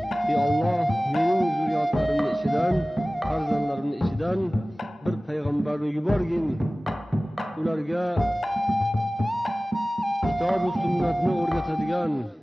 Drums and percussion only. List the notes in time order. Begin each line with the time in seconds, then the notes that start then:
0.11 taiko rim, taiko high
0.24 taiko high
0.37 taiko low-mid, taiko high
0.50 taiko low-mid, taiko high
0.63 taiko low-mid, taiko high
0.76 taiko high
0.89 taiko low-mid, taiko high
1.02 taiko high
1.15 taiko rim, taiko high
1.28 taiko high
1.40 taiko high
1.54 taiko high
1.67 taiko high
1.80 taiko high
1.93 taiko, taiko mid, taiko high
2.19 taiko rim, taiko high
2.32 taiko high
2.45 taiko mid, taiko high
2.58 taiko mid, taiko high
2.71 taiko, taiko mid
2.84 taiko high
2.97 taiko mid, taiko high
3.12 taiko high
3.22 taiko rim, taiko, taiko high
3.37 taiko high
3.51 taiko high
3.65 taiko high
3.77 taiko high
3.91 taiko high
4.01 taiko, taiko low-mid, taiko high
4.15 taiko low-mid
4.27 taiko low-mid, taiko high
4.41 taiko low-mid, taiko high
4.53 taiko low-mid, taiko high
4.69 taiko high
4.79 taiko rim, taiko high
4.95 taiko high
5.06 taiko low-mid, taiko high
5.20 taiko high
5.45 taiko low-mid, taiko high
5.59 taiko high
5.72 taiko high
5.98 taiko high
6.09 taiko, taiko low-mid, taiko mid, taiko high
6.36 taiko high
6.48 taiko low-mid, taiko mid, taiko high
6.60 taiko low-mid, taiko mid, taiko high
6.76 taiko high
6.86 taiko rim, taiko, taiko high
7.02 taiko high
7.12 taiko low-mid, taiko mid, taiko high
7.27 taiko high
7.38 taiko rim, taiko high
7.40 taiko rim
7.52 taiko high
7.65 taiko high
7.79 taiko high
7.92 taiko high
8.05 taiko high
8.16 taiko, taiko low-mid, taiko high
8.43 taiko rim
8.56 taiko high
8.68 taiko low-mid, taiko high
8.81 taiko low-mid, taiko high
8.94 taiko low-mid, taiko high
9.07 taiko high
9.19 taiko low-mid, taiko high
9.34 taiko high
9.45 taiko rim, taiko high
9.60 taiko high
9.72 taiko high
9.85 taiko high
9.98 taiko high
10.12 taiko high
10.23 taiko, taiko mid, taiko high
10.37 taiko high
10.49 taiko rim, taiko high
10.63 taiko high
10.74 taiko mid, taiko high
10.87 taiko mid, taiko high
10.99 taiko, taiko mid, taiko high
11.13 taiko high
11.25 taiko mid, taiko high
11.40 taiko high
11.51 taiko rim, taiko
11.66 taiko high
11.78 taiko high
11.90 taiko high
12.04 taiko high
12.17 taiko high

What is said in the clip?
ey olloh mening zurriyotlarimni ichidan farzandlarimni ichidan bir payg'ambarni yuborgin. Ularga kitobu sunnatni o'rgatadigan